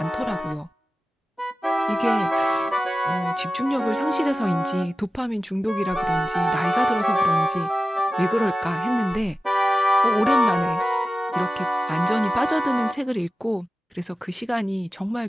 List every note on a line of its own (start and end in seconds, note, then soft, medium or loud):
0.03 0.52 D#4 medium
0.03 0.52 F#4 soft
0.03 0.39 A4 medium
1.39 1.50 B4 medium
1.63 2.66 E4 medium
1.63 2.30 G4 medium
1.63 1.70 C#5 medium
1.78 2.02 E5 medium
2.05 2.16 F#5 medium
2.18 2.30 G5 medium
2.31 2.68 G4 medium
2.31 2.68 C#5 medium
2.31 2.68 E5 medium
2.71 2.84 F#4 medium
2.71 3.23 B4 medium
2.71 2.77 D5 loud
2.85 3.74 F#4 medium
2.85 3.22 C#5 medium
3.25 3.30 B4 medium
3.38 3.63 C#5 medium
3.65 3.77 B4 medium
3.77 4.82 C#4 medium
3.77 4.82 F#4 medium
3.77 4.28 A#4 medium
5.68 5.95 C#5 medium
5.95 6.99 F#4 medium
5.95 6.62 A4 medium
5.95 6.01 D5 medium
6.08 6.33 F#5 medium
6.34 6.47 G5 medium
6.47 6.53 A5 medium
6.61 7.00 A4 medium
6.61 7.01 D5 medium
6.61 6.99 F#5 medium
7.01 7.16 G4 medium
7.01 7.54 C#5 medium
7.01 7.14 E5 medium
7.15 8.07 G4 medium
7.15 7.53 D5 medium
7.55 7.62 C#5 medium
7.70 7.97 E5 medium
7.96 8.10 D5 medium
8.11 9.15 F#4 medium
8.11 9.15 A4 medium
8.11 8.61 C#5 medium
9.46 10.21 G4 medium
9.46 10.21 B4 medium
9.46 10.24 D5 loud
10.25 11.28 F#4 medium
10.25 11.04 A#4 medium
10.25 10.50 D5 loud
10.53 10.80 C#5 medium
10.80 11.04 B4 medium
11.06 11.30 A#4 medium
11.32 12.90 D4 medium
11.32 12.90 F#4 medium
11.32 12.90 B4 medium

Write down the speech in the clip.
않더라고요. 이게 어, 집중력을 상실해서인지 도파민 중독이라 그런지 나이가 들어서 그런지 왜 그럴까 했는데 어, 오랜만에 이렇게 완전히 빠져드는 책을 읽고 그래서 그 시간이 정말